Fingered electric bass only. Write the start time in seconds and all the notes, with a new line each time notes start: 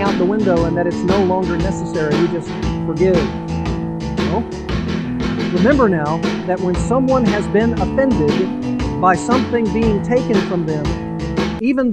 0.06 A2
0.39 B2
0.56 C3
0.92 A2
1.08 F#2
1.43 D2
1.60 A1
1.94 A1
2.12 A1
2.46 A1
2.63 A1
2.97 C#2
3.14 D2
3.48 E2
3.66 A1
4.01 C#2
4.18 E2
4.52 D2
4.69 E1
5.03 B1
5.20 G#1
5.55 E1
5.71 A1
6.06 A1
6.24 A1
6.58 A1
6.74 A1
7.10 C#2
7.27 D2
7.60 E2
7.77 D2
8.11 F#2
8.27 A2
8.62 B2
8.80 C3
9.13 A2
9.31 F#2
9.65 D2
9.82 A1
10.16 A1
10.34 A1
10.68 A1
10.85 A1
11.20 C#2
11.36 D2